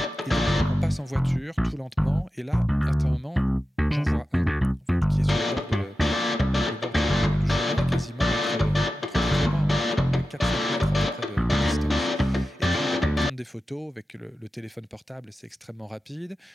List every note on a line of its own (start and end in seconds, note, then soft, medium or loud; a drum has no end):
0.03 muted overdriven electric guitar stroke soft
0.19 muted overdriven electric guitar stroke soft
0.31 0.42 A#1 medium
0.31 0.46 A#3 medium
0.31 0.46 F4 medium
0.31 0.46 A4 medium
0.31 0.45 D5 medium
0.46 0.56 F#1 medium
0.46 0.59 A#3 medium
0.46 0.59 F4 medium
0.46 0.59 A4 medium
0.46 0.59 D5 medium
0.59 0.91 G1 loud
1.15 1.35 F1 medium
1.58 1.66 A#1 medium
1.97 2.18 G1 medium
2.53 2.64 A#1 loud
2.69 2.81 C#2 medium
2.81 3.12 D2 medium
3.36 3.56 C2 medium
3.78 3.87 D2 medium
3.91 4.02 D3 loud
4.06 4.15 D2 medium
4.34 4.43 F2 medium
4.46 4.58 D2 loud
4.61 4.70 C2 medium
4.89 4.98 F2 medium
5.01 5.33 G1 loud
5.29 5.49 A#3 medium
5.29 5.49 F4 medium
5.29 5.49 A4 medium
5.29 5.50 D5 loud
5.57 muted slap bass stroke soft
5.57 muted overdriven electric guitar stroke soft
5.72 5.81 G2 loud
5.72 muted overdriven electric guitar stroke soft
5.99 6.08 D2 medium
5.99 6.11 A#3 medium
5.99 6.11 F4 medium
5.99 6.11 A4 medium
5.99 6.12 D5 medium
6.12 6.32 A#3 medium
6.12 6.32 F4 medium
6.12 6.32 A4 medium
6.12 6.33 D5 medium
6.39 6.60 C2 loud
6.39 muted overdriven electric guitar stroke soft
6.54 6.66 A#3 medium
6.54 6.67 F4 medium
6.54 6.67 A4 medium
6.54 6.67 D5 medium
6.67 muted overdriven electric guitar stroke soft
6.83 muted overdriven electric guitar stroke soft
6.94 7.06 D2 loud
6.94 7.10 A#3 medium
6.94 7.10 F4 medium
6.94 7.10 A4 medium
6.94 7.09 D5 medium
7.10 7.19 F#1 medium
7.10 7.24 A#3 medium
7.10 7.24 F4 medium
7.10 7.24 A4 medium
7.10 7.23 D5 medium
7.22 7.54 G1 loud
7.50 7.70 A#3 medium
7.50 7.70 F4 medium
7.50 7.71 A4 medium
7.50 7.70 D5 medium
7.77 7.98 F1 loud
7.77 muted overdriven electric guitar stroke soft
7.92 muted overdriven electric guitar stroke soft
8.20 8.29 A#1 medium
8.20 8.30 A#3 medium
8.20 8.31 F4 medium
8.20 8.31 A4 medium
8.20 8.32 D5 medium
8.32 8.52 A#3 medium
8.32 8.53 F4 medium
8.32 8.53 A4 medium
8.32 8.53 D5 medium
8.59 8.81 G1 loud
8.59 muted overdriven electric guitar stroke soft
8.75 8.85 A#3 medium
8.75 8.86 F4 medium
8.75 8.86 A4 medium
8.75 8.86 D5 medium
8.86 muted overdriven electric guitar stroke soft
9.03 muted overdriven electric guitar stroke medium
9.15 9.27 A#1 loud
9.15 9.30 A#3 medium
9.15 9.29 F4 medium
9.15 9.29 A4 medium
9.15 9.29 D5 medium
9.30 9.40 F#1 medium
9.30 9.45 A#3 soft
9.30 9.44 F4 soft
9.30 9.44 A4 medium
9.30 9.44 D5 medium
9.43 9.75 G1 loud
9.70 9.90 A#3 medium
9.70 9.91 F4 medium
9.70 9.91 A4 medium
9.70 9.91 D5 loud
9.97 10.18 F1 loud
9.97 muted overdriven electric guitar stroke soft
10.13 muted overdriven electric guitar stroke soft
10.41 10.51 A#1 medium
10.41 10.51 A#3 medium
10.41 10.52 F4 medium
10.41 10.52 A4 medium
10.41 10.53 D5 medium
10.53 10.73 A#3 loud
10.53 10.74 F4 medium
10.53 10.74 A4 loud
10.53 10.74 D5 medium
10.80 11.02 G1 medium
10.80 muted overdriven electric guitar stroke soft
10.95 11.06 A#3 medium
10.95 11.07 F4 medium
10.95 11.07 A4 medium
10.95 11.07 D5 medium
11.07 muted overdriven electric guitar stroke soft
11.22 muted overdriven electric guitar stroke medium
11.37 11.48 A#1 medium
11.50 11.61 C#2 medium
11.50 11.70 A#3 medium
11.50 11.70 F4 medium
11.50 11.70 A4 medium
11.50 11.69 D5 medium
11.64 11.96 D2 loud
11.90 12.11 C4 medium
11.90 12.12 F4 medium
11.90 12.12 A4 medium
11.90 12.12 D5 medium
12.19 12.40 C2 medium
12.19 muted overdriven electric guitar stroke soft
12.34 muted overdriven electric guitar stroke soft
12.62 12.72 F2 medium
12.62 12.73 C4 medium
12.62 12.73 F4 medium
12.62 12.74 A4 loud
12.62 12.74 D5 medium
12.74 12.95 C4 medium
12.74 12.95 F4 loud
12.74 12.95 A4 loud
12.74 12.96 D5 medium
13.02 13.23 D2 loud
13.02 muted overdriven electric guitar stroke soft
13.17 13.28 C4 medium
13.17 13.28 F4 medium
13.17 13.29 A4 medium
13.17 13.29 D5 medium